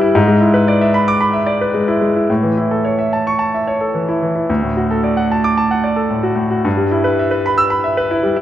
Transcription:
Already playing: G2 G3 B4 E5 B5 E6
0.00 E4
0.15 G#2
0.28 G#3
0.41 E4
0.54 B4
0.68 D5
0.81 E5
0.94 B5
1.08 D6
1.21 B5
1.33 E5
1.46 D5
1.61 B4
1.74 G#3
1.88 E4
2.01 G#3
2.16 E4
2.30 A2
2.43 E3
2.57 E4
2.71 A4
2.85 C#5
2.99 E5
3.13 A5
3.27 C#6
3.39 A5
3.54 E5
3.67 C#5
3.81 A4
3.94 E3
4.09 E4
4.22 E3
4.35 E4
4.49 D2
4.63 A2
4.77 F#4
4.91 A4
5.04 D5
5.17 F#5
5.32 A5
5.44 D6
5.57 A5
5.71 F#5
5.84 D5
5.96 A4
6.10 A2
6.23 F#4
6.35 A2
6.51 F#4
6.65 G2
6.77 G3
6.91 E4
7.04 B4
7.19 E5
7.31 B4
7.46 B5
7.58 E6
7.70 B5
7.84 E5
7.97 B4
8.11 E4
8.23 G3
8.36 E4

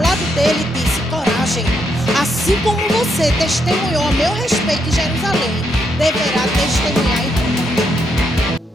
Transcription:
0.04 E1 E2 B2, kick, china, crash
0.14 E1 E2 B2
0.25 E1 E2 B2
0.45 B1 B2 F#3, snare, china
0.55 E1 E2 B2
0.75 E1 E2 B2
0.84 C2 C3 G3, kick, china
0.95 E1 E2 B2
1.25 G1 G2 D3, snare, china
1.35 E1 E2 B2
1.45 E1 E2 B2
1.65 E1 E2 B2, kick, china
1.75 E1 E2 B2
1.86 E1 E2 B2
2.06 B1 B2 F#3, snare, china
2.16 E1 E2 B2
2.37 E1 E2 B2
2.47 C2 C3 G3, kick, china
2.57 E1 E2 B2
2.88 G1 G2 D3, snare, china
2.98 E1 E2 B2
3.08 E2 B2
3.12 E1
3.28 E1 E2 B2, kick, china
3.38 E1 E2 B2
3.49 E1 E2 B2
3.68 B1 B2 F#3, snare, china
3.79 E1 E2 B2
4.00 E1 E2 B2
4.10 C2 C3 G3, kick, china
4.21 E1 E2 B2
4.51 G1 G2 D3, snare, china
4.61 E1 E2 B2
4.72 E1 E2 B2
4.92 E1 E2 B2, kick, china
5.03 E1 E2 B2
5.13 E1 E2 B2
5.32 B1 B2 F#3, snare, china
5.43 E1 E2 B2
5.63 E1 E2 B2
5.72 C2 C3 G3, kick, china
5.83 E1 E2 B2
6.13 D2 D3 A3 D4, snare
6.25 snare
6.35 snare
6.45 snare
6.52 E1 E2 B2 G3 E4 B4, kick, crash
6.64 E1 E2 B2
6.74 C2 C3 G3, kick, ride
6.85 E1 E2 B2
6.94 E1 E2 B2, snare, ride
7.05 E2 E3 B3, kick
7.14 E1 E2 B2, ride
7.24 E1 E2 B2
7.34 E1 E2 B2, kick, ride
7.44 E1 E2 B2
7.54 E1 E2 B2, ride
7.65 E1 E2 B2
7.75 G1 G2 D3, snare, ride
7.86 E1 E2 B2
7.96 E1 E2 B2, ride
8.06 E1 E2 B2
8.17 E1 E2 B2, kick, ride
8.27 E1 E2 B2
8.37 C2 C3 G3, kick, ride
8.47 E1 E2 B2

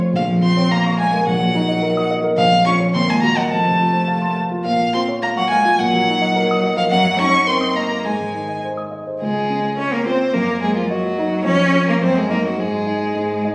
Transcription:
Already playing: F2 A3 F4
0.00 C5
0.13 A#1 F3 F5
0.29 F2
0.42 C4 F4 C6
0.57 C#5
0.71 A#3 F5 A#5
0.86 C#6
0.99 G#3 F5 G#5
1.13 A#4
1.27 A#1 F#3 F#5
1.41 A#2
1.55 D#4
1.68 D#5
1.83 A#4
1.97 D#6
2.11 D#5
2.24 A#4
2.37 A#1 F3 F5
2.52 F2
2.66 C#4 F4 C#6
2.80 C#5
2.94 D#2 C4 C6
3.09 A#2 G#3 G#5
3.22 A#3 F#4 A#5
3.36 F#3 D#5 F#5
3.51 F2 A3 A5
3.65 C3
3.80 F4
3.93 C5
4.08 F5
4.22 C6
4.36 F5
4.51 F4
4.65 A#2 F3 F5
4.80 A#3
4.94 C4 F4 C6
5.08 C#5
5.22 A#3 F5 A#5
5.37 F#3 F#5 C#6
5.50 G#3 F5 G#5
5.65 F4
5.78 A#2 F#3 F#5
5.93 F#3
6.08 D#4
6.22 D#5
6.36 A#4
6.51 D#6
6.63 D#5
6.76 F3 A#4 F5
6.91 F#2 F#3 F#5
7.05 F#3
7.18 C#4 D#4 C#6
7.33 D#5
7.47 C4 A#4 C6
7.61 D#6
7.76 A#3 D#5 A#5
7.91 A#4
8.04 G#2 G#3 G#5
8.20 D#3
8.34 D#4
8.49 D#5
8.64 C5
8.77 D#6
8.91 D#5
9.07 C5
9.20 C#2 G#3 G#4
9.50 C#4
9.77 C#4 C#5
9.93 A#3 A#4
10.05 C4 F4 C5
10.33 F#2 A#3 A#4
10.62 G#3 A#3 G#4
10.76 F3 F4
10.90 F#3 F#4 D#5
11.18 D#4
11.45 F2 C#4 C#5
11.72 F4 C#5
11.88 A#3 A#4
12.01 F#2 C4 C5
12.17 G#3 G#4
12.29 A#3 D#4 A#4 D#5
12.45 F#3 F#4
12.58 G#2 G#3 G#4
12.86 D#4 D#5
13.15 G#2
13.44 D#4 D#5

